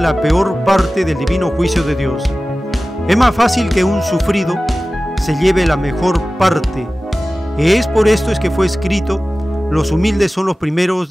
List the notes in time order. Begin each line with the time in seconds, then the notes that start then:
Already playing: A3 B3 E4 F#5
0.05 B1 B3 E4 F#4 A4
0.18 E5
0.30 B1 B3 E4 F#4 A4, kick
0.54 B2
0.66 B3 E4 F#4 A4 C#5
0.79 B1, kick, snare
1.03 D#2
1.15 B3 E4 F#4 A4 B4
1.27 C#2 C#3 G#3 C#4 E4 G#4 C#5, kick
1.52 C#2
1.64 C#2 G#3 C#4 E4 G#4 A4
1.76 C#5, kick, snare
1.88 C#2
2.01 C#2 G#3 C#4 E4 G#4
2.25 C#2 G#3 C#4 E4 G#4, kick
2.49 C#3
2.62 G#3 C#4 E4 G#4
2.74 C#2, kick, snare
2.98 E2 E3 G#3 B3 E4 G#4 B4
3.23 kick
3.47 E2 F#5
3.59 E2 G#3 B3 E4 G#4 E5
3.71 kick, snare
3.83 E2
3.96 E2 G#3 B3 E4 B4
4.08 D#5
4.20 E2 G#3 B3 E4 G#4 E5, kick
4.44 E3
4.50 G#5
4.57 G#3 B3 E4 G#4 F#5
4.69 E2, kick, snare
4.93 E1 G#5
5.05 G#3 B3 E4 G#4
5.18 G#1 G#3 C4 D#4 F#4, kick
5.42 G#1
5.54 G#1 G#3 C4 D#4 F#4
5.66 kick
5.79 G#1
5.91 G#1 G#3 C4 D#4 F#4
6.15 G#1 G#3 C4 D#4 F#4, kick
6.40 G#2
6.52 G#3 C4 D#4 F#4
6.64 G#1, kick
6.88 C2
7.01 G#3 C4 D#4 F#4
7.13 C#2 C#3 G#3 C#4 E4 G#4 E5, kick, floor tom, splash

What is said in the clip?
la peor parte del divino juicio de Dios. Es más fácil que un sufrido se lleve la mejor parte. Y es por esto es que fue escrito, los humildes son los primeros